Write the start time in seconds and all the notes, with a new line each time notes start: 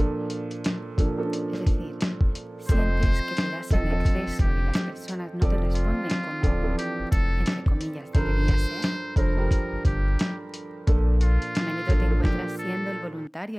Already playing: A#2 F3 D4 A4
0.30 closed hi-hat
0.51 closed hi-hat
0.64 snare, closed hi-hat
0.97 A#2 F3 D4 A4, kick, closed hi-hat
1.17 A#2 F3 C#4 A4
1.25 D4
1.33 closed hi-hat
1.53 snare
1.66 kick, closed hi-hat
2.01 snare, closed hi-hat
2.21 kick
2.35 closed hi-hat
2.69 F1 F3 C4 A4 C5 D5, kick, closed hi-hat
2.78 D#5
3.03 kick, closed hi-hat
3.37 snare, closed hi-hat
3.71 D#1 F3 C4 A4 D#5, kick, closed hi-hat
3.90 F3 C4 A4 D#5
4.05 kick, closed hi-hat
4.26 F1
4.39 F1 G4, kick, closed hi-hat
4.74 snare, closed hi-hat
5.08 closed hi-hat
5.41 F1 F3 C4 A4 D5, kick, closed hi-hat
5.75 F4, closed hi-hat
6.10 snare, closed hi-hat
6.42 D1 F3 C4 A4 D5, kick, closed hi-hat
6.62 E3 C4 A4 D5
6.69 F3
6.78 G4, closed hi-hat
6.99 F1
7.11 F1 A4, kick, closed hi-hat
7.46 snare, closed hi-hat
7.66 kick
7.81 closed hi-hat
8.15 G1 G2 F3 A4 A#4 C5, kick, closed hi-hat
8.48 kick, closed hi-hat
8.82 snare, closed hi-hat
9.16 F1 G2 F3 A4 A#4 C5, kick, closed hi-hat
9.37 G2 F3 G4 A#4
9.51 kick, closed hi-hat
9.72 G1
9.85 G1 G4, kick, closed hi-hat
10.19 snare, closed hi-hat
10.54 closed hi-hat
10.87 A#1 A#2 F3 D4 A4, kick, closed hi-hat
11.21 F4, closed hi-hat
11.42 closed hi-hat
11.55 snare, closed hi-hat
11.88 A1 A#2 F3 D4 A4, kick, closed hi-hat
12.08 A#2 F3 C#4 A4
12.16 D4
12.23 G4, kick, snare
12.58 A4